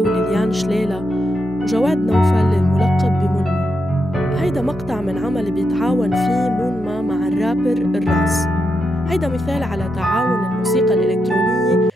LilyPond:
<<
  \new Staff \with { instrumentName = "Harp" } { \time 4/4 \key b \minor \tempo 4 = 61 << { e''4. fis''8 \tuplet 3/2 { ais''4 fis''8~ fis''8 e''4 } | d''2 fis''2 | a''4. b''8 \tuplet 3/2 { dis'''4 b''8~ b''8 a''4 } | } \\ { <fis' b'>2 <e'' fis''>2 | <fis' b'>2 <b' d''>2 | e''2 <a'' b''>2 | } >> }
  \new Staff \with { instrumentName = "Harp" } { \time 4/4 \key b \minor <b,, b, fis d'>16 fis16 b16 d'16 fis'16 d'16 b16 fis16 fis,16 cis16 fis16 cis'16 e'16 cis'16 fis16 cis16 | <b,, b,>16 fis16 b16 d'16 b16 d'16 b16 fis16 b,16 b16 fis16 d'16 b16 d'16 b16 fis16 | <e,, e,>16 b,16 g16 b16 e'16 b16 g16 b,16 b,16 fis16 a16 b16 fis'16 b16 a16 fis16 | }
>>